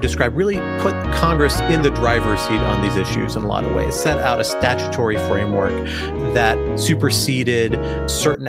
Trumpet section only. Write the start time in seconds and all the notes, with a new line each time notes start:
0.55 A#3 D#4 F#4 C#5
1.04 C#4 F#4 A#4 D#5
1.38 C#4 F#4 A#4 D#5
1.54 D#4 A#4 C#5 F#5
1.80 D5
1.89 C#4 F#4 A#4 D#5